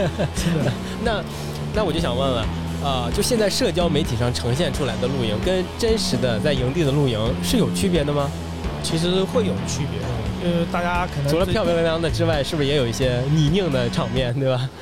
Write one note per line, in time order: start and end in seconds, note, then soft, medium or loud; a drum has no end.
0.00 0.34 E1 loud
0.00 0.38 E2 loud
0.37 1.02 B0 medium
0.37 1.06 B1 loud
0.37 kick loud
0.60 snare loud
0.60 open hi-hat medium
1.06 1.71 D1 loud
1.06 1.74 D2 loud
1.06 kick loud
1.30 snare soft
1.30 open hi-hat medium
1.74 2.40 F1 medium
1.74 2.43 F2 loud
1.74 kick loud
1.98 kick loud
1.98 open hi-hat medium
2.43 3.09 E1 loud
2.43 3.12 E2 loud
2.43 kick loud
2.67 open hi-hat medium
3.12 3.35 D1 loud
3.12 3.36 D2 loud
3.12 kick loud
3.36 3.79 E1 loud
3.36 3.81 E2 loud
3.36 snare loud
3.36 open hi-hat medium
3.81 4.04 F#1 medium
3.81 4.05 F#2 loud
3.81 kick loud
4.05 4.48 E1 loud
4.05 4.50 E2 loud
4.05 kick loud
4.05 open hi-hat medium
4.50 4.73 B0 medium
4.50 4.74 B1 loud
4.74 5.39 B0 loud
4.74 5.43 B1 loud
4.74 kick loud
4.74 crash loud
5.43 5.85 E1 loud
5.43 5.87 E2 loud
5.43 kick loud
5.43 open hi-hat medium
5.88 6.53 B0 loud
5.88 6.56 B1 loud
5.88 kick loud
6.11 snare loud
6.11 open hi-hat medium
6.57 7.22 D1 medium
6.57 7.25 D2 medium
6.57 kick loud
6.81 snare soft
6.81 open hi-hat medium
7.26 7.91 F1 loud
7.26 7.95 F2 loud
7.26 kick loud
7.50 kick loud
7.50 open hi-hat medium
7.95 8.60 E1 loud
7.95 8.63 E2 loud
7.95 kick loud
8.19 open hi-hat medium
8.64 8.86 D1 loud
8.64 8.88 D2 loud
8.64 kick loud
8.89 9.31 E1 loud
8.89 9.33 E2 loud
8.89 snare medium
9.33 9.55 F#1 medium
9.33 9.57 F#2 loud
9.33 high tom medium
9.46 high tom medium
9.57 9.99 E1 loud
9.57 10.01 E2 loud
9.57 mid tom medium
10.03 10.25 B0 medium
10.03 10.25 B1 medium
10.03 floor tom loud
10.14 floor tom loud
10.26 10.91 B0 medium
10.26 10.95 B1 loud
10.26 kick loud
10.26 crash medium
10.72 crash medium
10.95 11.37 D1 medium
10.95 11.40 D2 loud
10.95 kick loud
10.95 crash medium
11.40 12.06 B0 medium
11.40 12.09 B1 loud
11.40 kick loud
11.40 crash medium
11.64 snare loud
11.64 crash medium
12.09 12.32 A1 medium
12.09 12.33 A2 medium
12.09 kick loud
12.09 crash medium
12.33 12.98 B0 medium
12.33 13.02 B1 loud
12.33 kick loud
12.33 crash medium
12.78 crash medium
13.02 13.45 D1 medium
13.02 13.47 D2 loud
13.02 kick loud
13.02 crash medium
13.47 14.13 B0 medium
13.47 14.16 B1 loud
13.47 kick loud
13.47 crash medium
13.71 crash medium
14.16 14.29 E1 medium
14.16 14.29 E2 loud
14.16 kick loud
14.16 crash medium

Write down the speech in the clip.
真的。那那我就想问问。呃，就现在社交媒体上呈现出来的露营，跟真实的在营地的露营是有区别的吗？其实会有区别，因为大家可能除了漂漂亮亮的之外，是不是也有一些泥泞的场面，对吧？